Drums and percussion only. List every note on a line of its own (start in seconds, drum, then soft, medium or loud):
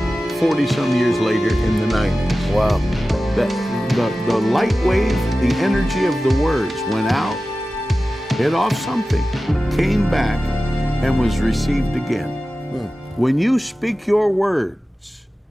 0.30 ride medium
0.51 ride soft
0.70 snare loud
0.70 open hi-hat medium
0.92 ride soft
1.50 kick loud
1.50 ride medium
1.90 ride medium
2.30 snare loud
2.30 ride medium
2.70 kick loud
2.70 ride medium
2.93 snare medium
3.10 kick loud
3.10 ride medium
3.50 ride medium
3.90 snare loud
3.90 ride medium
4.30 ride medium
4.70 kick loud
4.70 ride medium
4.92 kick loud
5.10 snare medium
5.10 ride medium
5.32 ride soft
5.50 snare loud
5.50 ride medium
5.90 ride medium
6.12 ride soft
6.30 kick loud
6.30 ride medium
6.70 ride medium
6.92 ride soft
7.09 snare loud
7.09 open hi-hat medium
7.32 ride soft
7.90 kick loud
7.90 ride medium
8.30 snare loud
8.30 ride medium
8.70 snare loud
8.70 ride medium
9.10 kick loud
9.10 ride medium
9.33 snare medium
9.50 kick loud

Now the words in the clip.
40 some years later in the 90s. Wow. The, the, the light wave, the energy of the words went out, hit off something, came back, and was received again. Hmm. When you speak your words